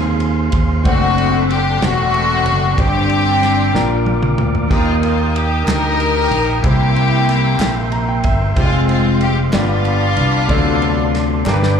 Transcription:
Already playing: fingered electric bass D#2, string section C4 F4 G#4, grand piano C4 F4 G#4, tonewheel organ G#4 C5 F5 C6
0.20 ride
0.52 fingered electric bass D#2, kick, ride
0.84 fingered electric bass F#1, grand piano A3 C4 D4 C5 F#5, string section A3 C4 F#4, tonewheel organ A4 D5 F#5, kick, ride
1.18 ride
1.50 string section G4, ride
1.82 fingered electric bass E1, string section A3 C4 F#4, snare, ride
2.14 ride
2.46 fingered electric bass F#1, ride
2.78 fingered electric bass G1, grand piano G2 D4 G4 C5, string section C4 D4 G4, tonewheel organ C5 D5 G5 D6, kick, ride
3.10 ride
3.43 snare, ride
3.73 fingered electric bass A#1, grand piano A#2 D4 F4 A#4, tonewheel organ A#4 F5, snare
4.06 high tom
4.23 mid tom
4.38 fingered electric bass D2, mid tom
4.55 floor tom
4.69 fingered electric bass D#2, grand piano D#3 D#4 G4 A#4, string section A#3 F4, tonewheel organ D#5 G5 D#6, kick, splash
5.03 string section F4, ride
5.36 string section G4, ride
5.67 fingered electric bass D2, string section D#4 G4 A#4, snare, clap, ride
6.00 ride
6.31 fingered electric bass A#1, ride
6.63 fingered electric bass C2, grand piano C3 A#3 C4 E4 G4 C5, string section A#3 E4 G4, tonewheel organ E5 C6, kick, ride
6.96 ride
7.29 snare, ride
7.60 fingered electric bass A#1, snare, clap, ride
7.92 grand piano A#5, ride
8.08 grand piano G5
8.24 fingered electric bass G1, grand piano E5, kick, ride
8.56 fingered electric bass F1, tonewheel organ G#3 C5 F5, string section G#3 C4 F4, grand piano C4 F4 G4, kick, ride
8.65 grand piano G#3
8.89 string section F4, ride
9.21 string section G4, ride
9.52 fingered electric bass G1, grand piano G2 A#3 D4 F4 G4 D5, string section B3 D4 F4, tonewheel organ G4 D5 B5, snare, clap, ride
9.59 grand piano B3
9.85 ride
10.16 fingered electric bass C2, ride
10.48 fingered electric bass D2, grand piano C3 D3 F#3 D4 A4 D5, tonewheel organ A4 C6, kick, ride
10.82 ride
11.15 snare, ride
11.45 fingered electric bass G1, grand piano G2 D4 G4 A#4, tonewheel organ B4 G5 D6, snare, clap
11.54 grand piano B4
11.63 snare

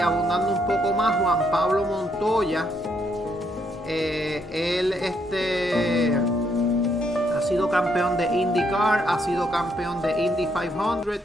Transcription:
Already playing: steel-string acoustic guitar G#2 D#3 C4 G#4, tine electric piano F5
0.36 steel-string acoustic guitar D#3
0.68 steel-string acoustic guitar C4, tine electric piano F5
1.09 steel-string acoustic guitar F4, tine electric piano F5
1.40 steel-string acoustic guitar D#3, tine electric piano D#5
1.82 steel-string acoustic guitar F4
2.13 steel-string acoustic guitar G#4
2.51 steel-string acoustic guitar C4
2.84 steel-string acoustic guitar G#2 G#4
3.25 steel-string acoustic guitar D#3
3.57 steel-string acoustic guitar C4
3.99 steel-string acoustic guitar F4
4.28 steel-string acoustic guitar D#3
4.70 steel-string acoustic guitar F4
5.01 steel-string acoustic guitar G#4
5.40 steel-string acoustic guitar C4
5.72 steel-string acoustic guitar A#2 F3 A#3 D4 F4, tine electric piano D5
6.11 steel-string acoustic guitar F3
6.45 steel-string acoustic guitar A#3
6.84 steel-string acoustic guitar C4
7.01 steel-string acoustic guitar D4
7.16 steel-string acoustic guitar F2, tine electric piano D5
7.58 steel-string acoustic guitar D4
7.86 steel-string acoustic guitar F4, tine electric piano F5
8.29 steel-string acoustic guitar A#3
8.58 steel-string acoustic guitar C3 G4, tine electric piano G5
9.01 steel-string acoustic guitar D#3
9.32 steel-string acoustic guitar C4
9.71 steel-string acoustic guitar D#4
10.03 steel-string acoustic guitar G2, tine electric piano D#5
10.43 steel-string acoustic guitar D#4
10.75 steel-string acoustic guitar G4

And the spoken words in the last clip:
abundando un poco más, Juan Pablo Montoya, eh, él este ha sido campeón de IndyCar, ha sido campeón de Indy 500